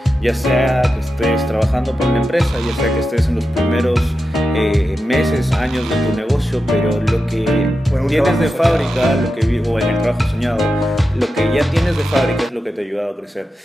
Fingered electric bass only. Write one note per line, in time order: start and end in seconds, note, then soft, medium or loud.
0.06 0.41 C#2 medium
0.46 0.80 C2 medium
0.84 1.19 C#2 medium
1.24 1.58 D#2 medium
1.63 1.98 C#2 loud
2.02 2.22 C2 medium
2.41 2.75 C#2 medium
2.80 3.00 C#2 medium
3.19 3.53 D#2 medium
3.58 3.92 F2 medium
3.96 4.31 D#2 medium
4.36 4.71 D#2 medium
4.75 4.95 D2 loud
5.14 5.34 D#2 medium
5.37 5.51 C2 medium
5.53 5.87 D2 medium
5.92 6.12 G#1 medium
6.31 6.65 A#1 loud
6.71 7.05 G#1 medium
7.08 7.43 A#1 medium
7.48 7.82 C2 medium
7.87 8.21 A#1 loud
8.26 8.46 G#1 medium
8.65 8.99 A#1 medium
9.04 9.24 G1 medium
9.42 9.77 G#1 loud
9.82 10.17 A#1 medium
10.20 10.55 G#1 medium
10.60 10.95 G#1 medium
10.99 11.19 G1 loud
11.39 11.58 G#1 medium
11.61 11.75 F1 medium
11.77 12.11 G1 medium
12.16 12.36 A#1 medium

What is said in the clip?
Ya sea que estés trabajando por una empresa, ya sea que estés en los primeros eh, meses, años de tu negocio, pero lo que tienes de soñado. fábrica, lo que o en el trabajo soñado, lo que ya tienes de fábrica es lo que te ha ayudado a crecer.